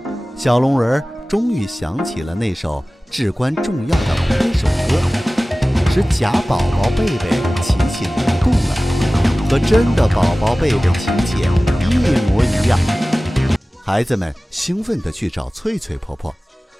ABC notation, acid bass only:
X:1
M:4/4
L:1/16
Q:"Swing 16ths" 1/4=124
K:Fm
V:1 name="Acid bass" clef=bass
z16 | z16 | C, F,, F,, A,, z2 F,, C, F,, F,, A,, z2 F,, C, F,, | F,, A,, z2 F,, C, F,, F,, A,, z2 F,, C, F,, F,, A,, |
z2 F,, C, F,, F,, A,, z2 F,, C, F,, F,, A,, z2 | F,, C, F,, F,, A,, z2 F,, C, F,, F,, F,, z F,, F,, E,, | C, F,, F,, A,, z2 F,, C, F,, F,, A,, z2 F,, C, F,, |]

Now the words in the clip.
小龙人终于想起了那首至关重要的拍手歌，使假宝宝贝贝琪琪能动了，和真的宝宝贝贝琪琪一模一样。孩子们兴奋地去找翠翠婆婆，